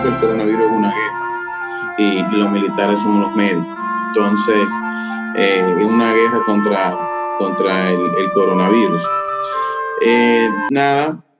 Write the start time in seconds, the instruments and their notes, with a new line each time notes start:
Already playing: double bass section C2, cello section A3, french horn section C4, violin section A4 G5, clarinet C5, trumpet section C5, viola section C5 E5, oboe E5, flute G5
0.00 french horn section E3
0.52 oboe F4, clarinet F4, flute A5
0.93 flute C6
1.07 flute A#5
1.48 flute A5
1.62 flute G5
1.88 flute F5
2.14 clarinet G3, oboe E4, flute E5
2.30 flute F5
2.43 flute G5
2.67 oboe E4, flute A#5
3.76 clarinet A3, oboe F4, flute C6
4.17 flute D6
4.29 oboe F4, flute C6
4.71 flute A#5
4.82 oboe F4, flute A5
5.10 flute G5
5.34 clarinet F4, oboe A4, flute F5
5.49 flute G5
5.60 flute A5
5.86 oboe A4, flute C6
6.66 flute A#5
6.92 clarinet F4, oboe D5, flute A5
7.44 flute D6
7.71 flute C6
7.97 flute D6
8.38 flute C6
8.49 clarinet G4, flute B5
8.91 flute D6
9.04 flute E6
9.29 flute D6
9.53 clarinet A4, oboe C5, flute C6
10.06 clarinet D4, oboe C5, flute A5
10.48 flute C6
10.61 flute B5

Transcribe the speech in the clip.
que el coronavirus es una guerra, ¿no? Y, los militares somos los médicos. Entonces, eh, es una guerra contra, contra el, coronavirus. nada,